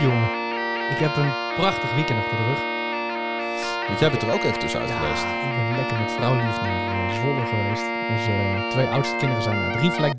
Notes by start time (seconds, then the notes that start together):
Already playing: A#2 A#3
0.05 D4
0.10 C4
0.34 D4
0.52 A#4
0.57 G4
0.77 G4 A#4
0.99 A#4
1.03 F4
1.24 F4 G4
1.51 D#4
2.93 D4
3.10 F4
3.15 D#4
3.39 D4
3.63 F4
3.82 D#4 G4
4.09 D4
4.29 F4
4.33 A#3
4.53 A#3 C4
4.74 D#4
4.80 D4
5.04 C4
5.51 A#3
5.71 D4 F4
5.96 D#4 F4
6.18 F4
6.23 D4
6.40 G4
6.45 F4
6.65 D#4 G4
6.88 F4
6.92 C4
7.11 D4
7.16 A#3
7.38 C4 D4
7.47 A#3
7.70 C4
7.74 G#3
7.79 A#3
8.54 A#4 C5
8.81 D5
8.93 D5 F5
9.05 C5
9.23 F5
9.28 D5
9.52 F5
9.70 G5
9.75 F5
9.94 G5
9.98 D#5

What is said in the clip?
jongen. Ik heb een prachtig weekend achter de rug. Want jij bent er ook even tussenuit ja, geweest. ik ben lekker met vrouwlief naar eh, Zwolle geweest. Onze eh, twee oudste kinderen zijn naar het Reflect